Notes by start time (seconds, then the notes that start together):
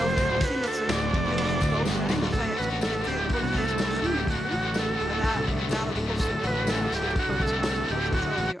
Already playing: F1 D2 F2 D4 F#4 A4 C5
0.05 tambourine
0.17 D1 D2, kick, ride, tambourine
0.41 B4, kick, ride, tambourine
0.53 tambourine
0.63 ride, tambourine
0.68 A4
0.78 tambourine
0.89 D1 D2 D5, snare, ride, tambourine
1.13 F1 F2, kick, ride, tambourine
1.26 tambourine
1.37 ride, tambourine
1.48 tambourine
1.61 D1 D2, kick, ride, tambourine
1.73 tambourine
1.85 G1 G2, snare, tambourine
1.97 tambourine
2.09 D1 D2, snare, tambourine
2.22 snare, tambourine
2.31 D1 D2 F#3 D4 A4, kick, open hi-hat
2.57 A1 F#4 B4, open hi-hat
2.80 A3 A4, snare, open hi-hat, tambourine
3.04 D1 A2 G4, open hi-hat
3.29 D3, kick, open hi-hat
3.33 F#4
3.43 C2
3.53 A3, kick, open hi-hat
3.58 A4
3.77 A2, snare, open hi-hat, tambourine
4.01 D1 A3, open hi-hat
4.06 G4
4.27 D1 D2 F#4, kick, open hi-hat
4.51 A1 F#4, open hi-hat
4.74 A3, snare, open hi-hat, tambourine
4.79 A4
4.99 D1 A2, open hi-hat
5.22 D3, kick, open hi-hat
5.36 C2
5.47 A3, kick, open hi-hat
5.71 A2, snare, open hi-hat, tambourine
5.95 D1 A3, open hi-hat
6.19 D1 D2 A4, kick, open hi-hat
6.44 A1 F#4 B4, open hi-hat
6.67 A3 A4, snare, open hi-hat, tambourine
6.92 D1 A2 G4, snare, open hi-hat
7.16 D3 F#4, kick, open hi-hat
7.29 C2
7.40 A3 A4, kick, open hi-hat
7.63 A2, snare, open hi-hat, tambourine
7.88 D1 A3 G4, open hi-hat
8.13 D1 D2 F#4, kick, open hi-hat
8.36 A1 F#4, open hi-hat